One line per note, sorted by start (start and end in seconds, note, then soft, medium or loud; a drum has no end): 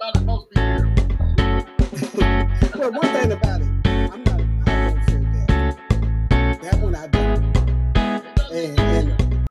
0.15 0.34 F#1 loud
0.15 kick loud
0.15 closed hi-hat medium
0.56 0.75 A1 medium
0.56 0.76 A3 medium
0.56 0.76 C#4 medium
0.56 0.76 F#4 medium
0.56 0.76 A4 medium
0.56 kick loud
0.56 closed hi-hat medium
0.78 0.95 A1 medium
0.78 closed hi-hat soft
0.97 1.16 F#1 medium
0.97 kick loud
0.97 cross-stick loud
0.97 closed hi-hat medium
1.19 1.36 E1 medium
1.38 1.57 F#1 medium
1.38 1.58 A3 medium
1.38 1.58 C#4 medium
1.38 1.58 F#4 medium
1.38 1.58 A4 medium
1.38 kick medium
1.38 closed hi-hat medium
1.60 closed hi-hat soft
1.79 kick loud
1.79 snare medium
2.02 snare soft
2.21 2.57 F#1 medium
2.21 2.40 A3 medium
2.21 2.40 C#4 medium
2.21 2.41 F#4 medium
2.21 2.41 A4 loud
2.62 kick loud
2.62 snare medium
3.03 3.22 A3 medium
3.03 3.23 C#4 medium
3.03 3.23 F#4 medium
3.03 3.23 A4 medium
3.03 snare medium
3.24 floor tom medium
3.44 3.79 F#1 loud
3.44 kick loud
3.44 closed hi-hat medium
3.85 4.04 F#1 loud
3.85 4.05 A3 medium
3.85 4.05 C#4 medium
3.85 4.05 F#4 medium
3.85 4.05 A4 medium
3.85 kick medium
3.85 open hi-hat medium
4.07 closed hi-hat medium
4.26 4.62 A1 medium
4.26 kick medium
4.26 cross-stick loud
4.26 closed hi-hat medium
4.67 5.03 G#1 medium
4.67 4.87 A3 medium
4.67 4.87 C#4 medium
4.67 4.87 F#4 medium
4.67 4.87 A4 medium
4.67 kick medium
4.67 open hi-hat medium
4.89 closed hi-hat medium
5.08 5.44 A1 medium
5.08 kick loud
5.08 closed hi-hat medium
5.49 5.68 C#2 medium
5.49 5.69 A3 medium
5.49 5.69 C#4 medium
5.49 5.69 F#4 medium
5.49 5.69 A4 medium
5.49 kick loud
5.49 closed hi-hat medium
5.71 closed hi-hat soft
5.90 6.26 A1 loud
5.90 kick loud
5.90 cross-stick loud
5.90 closed hi-hat medium
6.31 6.50 B1 medium
6.31 6.51 A3 medium
6.31 6.51 C#4 medium
6.31 6.51 F#4 medium
6.31 6.51 A4 medium
6.31 kick medium
6.31 closed hi-hat medium
6.53 closed hi-hat medium
6.72 6.91 E1 loud
6.72 kick loud
6.72 closed hi-hat loud
7.13 7.32 G#1 medium
7.13 7.33 G#3 medium
7.13 7.33 B3 medium
7.13 7.34 E4 medium
7.13 7.34 G#4 medium
7.13 kick loud
7.13 cross-stick medium
7.13 closed hi-hat medium
7.36 7.52 A1 medium
7.36 closed hi-hat soft
7.55 7.91 B1 medium
7.55 kick medium
7.55 cross-stick loud
7.55 closed hi-hat medium
7.95 8.15 G#3 medium
7.95 8.15 B3 medium
7.95 8.16 E4 medium
7.95 8.16 G#4 loud
7.95 kick medium
7.95 open hi-hat medium
8.18 closed hi-hat medium
8.37 kick loud
8.37 closed hi-hat medium
8.78 9.14 G#1 medium
8.78 8.97 G#3 medium
8.78 8.98 B3 medium
8.78 8.98 E4 medium
8.78 8.98 G#4 medium
8.78 kick loud
8.78 closed hi-hat medium
8.99 closed hi-hat soft
9.19 9.47 B1 medium
9.19 kick loud
9.19 cross-stick loud
9.19 closed hi-hat medium